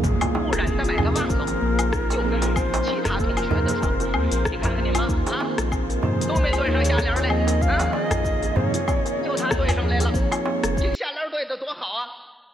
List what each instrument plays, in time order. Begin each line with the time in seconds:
Already playing: analog synth pad A#3 F4 G#4
0.04 sub bass A#1, kalimba A#3, native american-style wooden flute G#4, kick, impact, cabasa
0.21 kalimba F4, open hi-hat, darbuka tek, cabasa, low woodblock
0.35 kalimba D#4, darbuka tek
0.53 sub bass F1, kalimba G#4, cross-stick, open hi-hat, cabasa
0.67 kalimba C4, kick, cabasa
0.84 kalimba F4, open hi-hat, cabasa
0.97 sub bass D#2, tine electric piano C3 F3 A#3 D#4 G#4, kalimba C4, darbuka tek, darbuka dum, low woodblock
1.13 kalimba A#4, analog synth pad C5, open hi-hat, cabasa
1.30 sub bass G#1, kalimba C#4, native american-style wooden flute A#4, kick, cabasa
1.47 kalimba F3, open hi-hat, darbuka ka, cabasa
1.61 sub bass A#1, kalimba A#3
1.79 kalimba F4, open hi-hat, cabasa, low woodblock
1.93 kalimba D#4, kick, cross-stick, cabasa
2.10 kalimba G#4, open hi-hat, darbuka tek, cabasa
2.23 tine electric piano F3 A#3 D#4 G#4, kalimba C4
2.42 kalimba F4, open hi-hat, darbuka ka, cabasa
2.56 kalimba C4, native american-style wooden flute C5, kick, cabasa, low woodblock
2.74 kalimba A#4, open hi-hat, darbuka tek, cabasa
2.88 kalimba C#4, darbuka tek
3.05 sub bass F1, kalimba F3, native american-style wooden flute A#4, cross-stick, open hi-hat, darbuka dum, cabasa
3.19 kalimba A#3, native american-style wooden flute A#4, kick, cabasa
3.37 kalimba F4, open hi-hat, cabasa, low woodblock
3.50 sub bass D#2, tine electric piano C3 F3 A#3 D#4 G#4, kalimba D#4, darbuka tek, darbuka dum
3.68 kalimba G#4, open hi-hat, cabasa
3.82 sub bass F1, kalimba C4, kick, darbuka tek, cabasa
4.00 kalimba F4, open hi-hat, darbuka ka, cabasa
4.14 sub bass D#2, kalimba C4, low woodblock
4.31 sub bass A#1, kalimba A#4, open hi-hat, cabasa
4.45 kalimba C#4, kick, cross-stick, cabasa
4.63 kalimba F3, open hi-hat, darbuka dum, cabasa
4.77 kalimba A#3
4.95 kalimba F4, open hi-hat, darbuka ka, cabasa, low woodblock
5.08 sub bass D#2, analog synth pad D#3, kalimba D#4, kick, cabasa
5.26 kalimba G#4, open hi-hat, darbuka tek, cabasa
5.40 kalimba C4, darbuka tek
5.58 sub bass A#1, kalimba F4, cross-stick, open hi-hat, cabasa
5.72 kalimba C4, kick, cabasa, low woodblock
5.90 kalimba A#4, open hi-hat, cabasa
5.96 analog synth pad G#4
6.02 sub bass G#2, tine electric piano C3 F3 A#3 D#4 G#4, kalimba C#4, native american-style wooden flute C5, darbuka tek, darbuka dum
6.21 kalimba F3, open hi-hat, cabasa
6.35 sub bass C#2, kalimba A#3, kick, cabasa
6.53 kalimba F4, open hi-hat, darbuka ka, cabasa, low woodblock
6.67 sub bass D#2, kalimba D#4, native american-style wooden flute C#5
6.84 kalimba G#4, open hi-hat, cabasa
6.98 kalimba C4, kick, cross-stick, cabasa
7.16 kalimba F4, open hi-hat, darbuka tek, cabasa
7.29 tine electric piano F3 A#3 D#4 G#4, kalimba C4, native american-style wooden flute D#5, low woodblock
7.47 kalimba A#4, open hi-hat, darbuka ka, cabasa
7.61 kalimba C#4, native american-style wooden flute F5, kick, cabasa
7.79 kalimba F3, open hi-hat, darbuka tek, cabasa
7.93 kalimba A#3, native american-style wooden flute D#5, darbuka tek
8.10 sub bass A#1, kalimba F4, cross-stick, open hi-hat, darbuka dum, cabasa, low woodblock
8.25 kalimba D#4, kick, cabasa
8.42 kalimba G#4, open hi-hat, cabasa
8.55 sub bass G#2, tine electric piano C3 F3 A#3 D#4 G#4, kalimba C4, native american-style wooden flute C#5, darbuka tek, darbuka dum
8.74 kalimba F4, open hi-hat, cabasa
8.87 kalimba C4, kick, darbuka tek, cabasa, low woodblock
9.05 kalimba A#4, open hi-hat, darbuka ka, cabasa
9.19 kalimba C#4
9.37 kalimba F3, open hi-hat, cabasa
9.51 sub bass D#2, kalimba A#3, kick, cross-stick, cabasa
9.68 kalimba F4, open hi-hat, darbuka dum, cabasa, low woodblock
9.81 tine electric piano F3 A#3 D#4 G#4, kalimba D#4
10.00 kalimba G#4, open hi-hat, darbuka ka, cabasa
10.14 sub bass A#1, kalimba C4, native american-style wooden flute C#5, kick, cabasa
10.32 kalimba F4, open hi-hat, darbuka tek, cabasa, low woodblock
10.46 kalimba C4, darbuka tek
10.63 sub bass F1, kalimba A#4, cross-stick, open hi-hat, cabasa
10.77 kalimba C#4, kick, cabasa
10.87 analog synth pad C#5